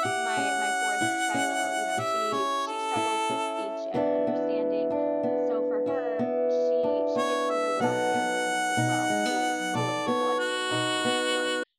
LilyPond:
<<
  \new Staff \with { instrumentName = "Harmonica" } { \time 12/8 \key a \major \tempo 4. = 62 fis''2. e''8 cis''8 a'2 | r1 r4 cis''8 e''8 | fis''2. d''8 cis''8 fis'2 | }
  \new Staff \with { instrumentName = "Steel-string acoustic guitar" } { \time 12/8 \key a \major << { g'8 cis'4 e'8 cis'4 g'8 cis'4 e'8 cis'4 | <e b d' e'>8 b4 d'8 b4 e'8 b4 d'8 b4 | <fis b dis' a'>8 b4 dis'8 gis16 b8. a'8 b4 dis'8 b4 | } \\ { a,4 r8 a,4 r8 a,4 r8 a,4 r8 | e,4 r8 e,4 r8 e,4 r8 e,4 r8 | b,4 r8 b,4 r8 b,4 r8 b,4 r8 | } >> }
>>